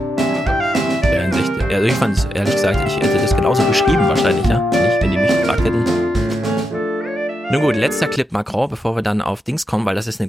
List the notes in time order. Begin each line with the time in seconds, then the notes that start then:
Already playing: C3 D4
0.17 E3 G3 C4 E5, snare
0.33 snare
0.45 G2 E4 G5, kick
0.60 F5
0.74 E3 G3 C4 E5, snare
0.89 snare
1.02 C3 D5, kick, snare
1.18 C5
1.31 E3 G3 C4 A#4, snare
1.60 G2 C5, kick
1.88 E3 G3 C4, snare
2.16 G2 G4, kick
2.45 G3 A#3 D4 D5, snare
2.72 D2 F5, kick
2.85 E5
3.00 G3 A#3 D4 D5, snare
3.17 snare
3.31 G2, kick
3.59 G3 A#3 D4 E5, snare
3.73 snare
3.85 D2 G5, kick, snare
3.99 F5, snare
4.13 G3 A#3 D4 E5, snare
4.30 snare
4.44 A#2 F4, kick
4.72 F3 A#3 C#4 D5, snare
5.01 F2 E4 E5, kick
5.16 D5
5.29 F3 A#3 C#4, snare
5.43 A#4, snare
5.58 F2 D4 F4, kick
5.86 F3 A3 C4, snare
6.15 A2 C#4, kick, snare
6.29 snare
6.43 E3 A3 C#4, snare
6.57 snare
6.71 F3 A3 D4 A4
7.01 C#5
7.16 D5
7.29 E5
7.45 F5
7.57 F3 A3 D4 D5
7.73 C#5
7.83 G3 A#3 A4
7.87 D4